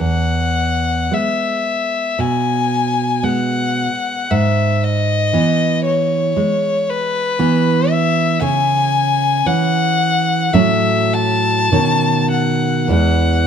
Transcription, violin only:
0, 0, Header, 1, 2, 480
1, 0, Start_track
1, 0, Time_signature, 4, 2, 24, 8
1, 0, Key_signature, 4, "major"
1, 0, Tempo, 1119403
1, 480, Tempo, 1063830
1, 1920, Tempo, 1029160
1, 4320, Tempo, 1084991
1, 4800, Tempo, 1202405
1, 5967, End_track
2, 0, Start_track
2, 0, Title_t, "Violin"
2, 0, Program_c, 0, 40
2, 1, Note_on_c, 0, 78, 44
2, 487, Note_on_c, 0, 76, 37
2, 494, Note_off_c, 0, 78, 0
2, 968, Note_on_c, 0, 80, 44
2, 975, Note_off_c, 0, 76, 0
2, 1438, Note_on_c, 0, 78, 47
2, 1445, Note_off_c, 0, 80, 0
2, 1917, Note_on_c, 0, 76, 47
2, 1924, Note_off_c, 0, 78, 0
2, 2167, Note_on_c, 0, 75, 53
2, 2174, Note_off_c, 0, 76, 0
2, 2640, Note_off_c, 0, 75, 0
2, 2643, Note_on_c, 0, 73, 47
2, 3127, Note_on_c, 0, 71, 57
2, 3134, Note_off_c, 0, 73, 0
2, 3597, Note_on_c, 0, 76, 59
2, 3604, Note_off_c, 0, 71, 0
2, 3838, Note_off_c, 0, 76, 0
2, 3843, Note_on_c, 0, 80, 67
2, 4324, Note_on_c, 0, 78, 68
2, 4330, Note_off_c, 0, 80, 0
2, 4797, Note_on_c, 0, 76, 57
2, 4803, Note_off_c, 0, 78, 0
2, 5039, Note_on_c, 0, 81, 61
2, 5045, Note_off_c, 0, 76, 0
2, 5506, Note_off_c, 0, 81, 0
2, 5509, Note_on_c, 0, 78, 50
2, 5749, Note_off_c, 0, 78, 0
2, 5760, Note_on_c, 0, 78, 53
2, 5967, Note_off_c, 0, 78, 0
2, 5967, End_track
0, 0, End_of_file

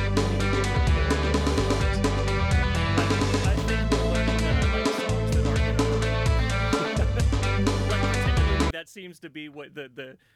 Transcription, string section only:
0, 0, Header, 1, 2, 480
1, 0, Start_track
1, 0, Tempo, 468750
1, 1613, Time_signature, 4, 2, 24, 8
1, 8915, End_track
2, 0, Start_track
2, 0, Title_t, "String section"
2, 0, Program_c, 0, 48
2, 0, Note_on_c, 0, 55, 80
2, 0, Note_on_c, 0, 67, 75
2, 0, Note_on_c, 0, 71, 73
2, 0, Note_on_c, 0, 74, 92
2, 3496, Note_off_c, 0, 55, 0
2, 3496, Note_off_c, 0, 71, 0
2, 3496, Note_off_c, 0, 74, 0
2, 3497, Note_off_c, 0, 67, 0
2, 3526, Note_on_c, 0, 69, 74
2, 3526, Note_on_c, 0, 72, 72
2, 3527, Note_on_c, 0, 76, 87
2, 3528, Note_on_c, 0, 57, 80
2, 5431, Note_off_c, 0, 76, 0
2, 5447, Note_on_c, 0, 74, 89
2, 7331, Note_off_c, 0, 69, 0
2, 7331, Note_off_c, 0, 72, 0
2, 7332, Note_off_c, 0, 57, 0
2, 7369, Note_on_c, 0, 55, 82
2, 7373, Note_on_c, 0, 67, 74
2, 7373, Note_on_c, 0, 71, 74
2, 8915, Note_off_c, 0, 55, 0
2, 8915, Note_off_c, 0, 67, 0
2, 8915, Note_off_c, 0, 71, 0
2, 8915, Note_off_c, 0, 74, 0
2, 8915, End_track
0, 0, End_of_file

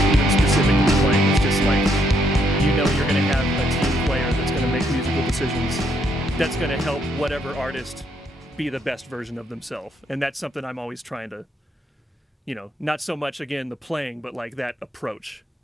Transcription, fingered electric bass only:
0, 0, Header, 1, 2, 480
1, 0, Start_track
1, 0, Key_signature, 2, "minor"
1, 0, Tempo, 492611
1, 1330, Time_signature, 4, 2, 24, 8
1, 11993, End_track
2, 0, Start_track
2, 0, Title_t, "Fingered electric bass"
2, 0, Program_c, 0, 33
2, 132, Note_on_c, 0, 31, 95
2, 282, Note_off_c, 0, 31, 0
2, 381, Note_on_c, 0, 31, 92
2, 528, Note_off_c, 0, 31, 0
2, 619, Note_on_c, 0, 35, 90
2, 767, Note_off_c, 0, 35, 0
2, 864, Note_on_c, 0, 28, 84
2, 1010, Note_off_c, 0, 28, 0
2, 1097, Note_on_c, 0, 43, 82
2, 1245, Note_off_c, 0, 43, 0
2, 1333, Note_on_c, 0, 31, 90
2, 1482, Note_off_c, 0, 31, 0
2, 1574, Note_on_c, 0, 31, 86
2, 1723, Note_off_c, 0, 31, 0
2, 1803, Note_on_c, 0, 31, 85
2, 1955, Note_off_c, 0, 31, 0
2, 2051, Note_on_c, 0, 31, 81
2, 2201, Note_off_c, 0, 31, 0
2, 2295, Note_on_c, 0, 31, 86
2, 2444, Note_off_c, 0, 31, 0
2, 2527, Note_on_c, 0, 35, 90
2, 2678, Note_off_c, 0, 35, 0
2, 2782, Note_on_c, 0, 28, 78
2, 2928, Note_off_c, 0, 28, 0
2, 3016, Note_on_c, 0, 43, 84
2, 3164, Note_off_c, 0, 43, 0
2, 3250, Note_on_c, 0, 28, 92
2, 3400, Note_off_c, 0, 28, 0
2, 3483, Note_on_c, 0, 28, 84
2, 3635, Note_off_c, 0, 28, 0
2, 3729, Note_on_c, 0, 28, 89
2, 3879, Note_off_c, 0, 28, 0
2, 3962, Note_on_c, 0, 28, 87
2, 4114, Note_off_c, 0, 28, 0
2, 4207, Note_on_c, 0, 28, 94
2, 4357, Note_off_c, 0, 28, 0
2, 4446, Note_on_c, 0, 33, 90
2, 4596, Note_off_c, 0, 33, 0
2, 4688, Note_on_c, 0, 38, 88
2, 4837, Note_off_c, 0, 38, 0
2, 4915, Note_on_c, 0, 40, 82
2, 5068, Note_off_c, 0, 40, 0
2, 5156, Note_on_c, 0, 28, 98
2, 5309, Note_off_c, 0, 28, 0
2, 5404, Note_on_c, 0, 28, 92
2, 5555, Note_off_c, 0, 28, 0
2, 5645, Note_on_c, 0, 28, 87
2, 5795, Note_off_c, 0, 28, 0
2, 5886, Note_on_c, 0, 28, 88
2, 6035, Note_off_c, 0, 28, 0
2, 6123, Note_on_c, 0, 28, 91
2, 6274, Note_off_c, 0, 28, 0
2, 6364, Note_on_c, 0, 33, 85
2, 6515, Note_off_c, 0, 33, 0
2, 6593, Note_on_c, 0, 38, 80
2, 6747, Note_off_c, 0, 38, 0
2, 6844, Note_on_c, 0, 40, 80
2, 6994, Note_off_c, 0, 40, 0
2, 7090, Note_on_c, 0, 30, 92
2, 7238, Note_off_c, 0, 30, 0
2, 7330, Note_on_c, 0, 30, 84
2, 7478, Note_off_c, 0, 30, 0
2, 7565, Note_on_c, 0, 30, 89
2, 7715, Note_off_c, 0, 30, 0
2, 7801, Note_on_c, 0, 30, 87
2, 7952, Note_off_c, 0, 30, 0
2, 8044, Note_on_c, 0, 30, 90
2, 8194, Note_off_c, 0, 30, 0
2, 8286, Note_on_c, 0, 35, 85
2, 8436, Note_off_c, 0, 35, 0
2, 8526, Note_on_c, 0, 28, 81
2, 8676, Note_off_c, 0, 28, 0
2, 8769, Note_on_c, 0, 42, 81
2, 8917, Note_off_c, 0, 42, 0
2, 9011, Note_on_c, 0, 35, 95
2, 9159, Note_off_c, 0, 35, 0
2, 9255, Note_on_c, 0, 35, 83
2, 9402, Note_off_c, 0, 35, 0
2, 9491, Note_on_c, 0, 35, 86
2, 9639, Note_off_c, 0, 35, 0
2, 9722, Note_on_c, 0, 35, 81
2, 9873, Note_off_c, 0, 35, 0
2, 9967, Note_on_c, 0, 35, 86
2, 10116, Note_off_c, 0, 35, 0
2, 10214, Note_on_c, 0, 40, 81
2, 10362, Note_off_c, 0, 40, 0
2, 10441, Note_on_c, 0, 33, 79
2, 10593, Note_off_c, 0, 33, 0
2, 10687, Note_on_c, 0, 47, 80
2, 10836, Note_off_c, 0, 47, 0
2, 11993, End_track
0, 0, End_of_file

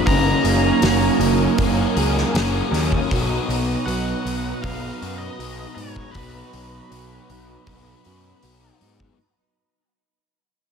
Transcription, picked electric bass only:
0, 0, Header, 1, 2, 480
1, 0, Start_track
1, 0, Key_signature, 5, "major"
1, 0, Tempo, 761421
1, 38, Time_signature, 4, 2, 24, 8
1, 6755, End_track
2, 0, Start_track
2, 0, Title_t, "Picked electric bass"
2, 0, Program_c, 0, 34
2, 43, Note_on_c, 0, 30, 86
2, 208, Note_off_c, 0, 30, 0
2, 276, Note_on_c, 0, 30, 83
2, 443, Note_off_c, 0, 30, 0
2, 519, Note_on_c, 0, 30, 80
2, 684, Note_off_c, 0, 30, 0
2, 750, Note_on_c, 0, 30, 87
2, 918, Note_off_c, 0, 30, 0
2, 1001, Note_on_c, 0, 30, 84
2, 1165, Note_off_c, 0, 30, 0
2, 1237, Note_on_c, 0, 37, 81
2, 1402, Note_off_c, 0, 37, 0
2, 1475, Note_on_c, 0, 30, 72
2, 1641, Note_off_c, 0, 30, 0
2, 1713, Note_on_c, 0, 39, 83
2, 1880, Note_off_c, 0, 39, 0
2, 1964, Note_on_c, 0, 35, 86
2, 2127, Note_off_c, 0, 35, 0
2, 2197, Note_on_c, 0, 35, 93
2, 2362, Note_off_c, 0, 35, 0
2, 2435, Note_on_c, 0, 35, 86
2, 2601, Note_off_c, 0, 35, 0
2, 2679, Note_on_c, 0, 35, 77
2, 2844, Note_off_c, 0, 35, 0
2, 2925, Note_on_c, 0, 35, 77
2, 3087, Note_off_c, 0, 35, 0
2, 3165, Note_on_c, 0, 42, 83
2, 3327, Note_off_c, 0, 42, 0
2, 3396, Note_on_c, 0, 35, 69
2, 3562, Note_off_c, 0, 35, 0
2, 3633, Note_on_c, 0, 44, 82
2, 3800, Note_off_c, 0, 44, 0
2, 3878, Note_on_c, 0, 35, 80
2, 4043, Note_off_c, 0, 35, 0
2, 4118, Note_on_c, 0, 35, 83
2, 4283, Note_off_c, 0, 35, 0
2, 4357, Note_on_c, 0, 35, 76
2, 4523, Note_off_c, 0, 35, 0
2, 4598, Note_on_c, 0, 35, 84
2, 4763, Note_off_c, 0, 35, 0
2, 4835, Note_on_c, 0, 35, 80
2, 5001, Note_off_c, 0, 35, 0
2, 5081, Note_on_c, 0, 42, 84
2, 5245, Note_off_c, 0, 42, 0
2, 5315, Note_on_c, 0, 35, 76
2, 5481, Note_off_c, 0, 35, 0
2, 5557, Note_on_c, 0, 44, 76
2, 5723, Note_off_c, 0, 44, 0
2, 6755, End_track
0, 0, End_of_file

